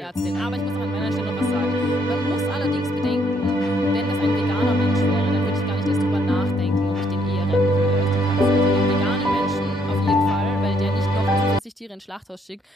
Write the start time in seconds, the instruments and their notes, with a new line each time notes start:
0.15 grand piano G2, cello section G2, viola section D4 B4, triangle
0.57 grand piano D4
0.99 grand piano D3
1.40 grand piano B3
1.82 grand piano D3
2.23 grand piano D4
2.64 grand piano D3
3.03 grand piano B3
3.43 grand piano G2, cello section G2, viola section D4 B4
3.83 grand piano D4
4.22 grand piano D3
4.62 grand piano B3
5.02 grand piano D3
5.44 grand piano D4
5.85 grand piano D3
6.29 grand piano B3
6.54 harp G2
6.59 harp G3
6.63 harp D4
6.67 viola section G3 D4, harp B4
6.72 double bass section G1, cello section G2, grand piano G2, violin section B4
7.53 grand piano B4
8.38 grand piano B3 D4 G4 D5
9.25 grand piano B5
9.90 harp G2
9.94 harp G3
9.98 harp D4
10.03 harp B4
10.07 double bass section G1, grand piano G2 A5, cello section G2, viola section G3 D4, violin section B4
11.28 grand piano G5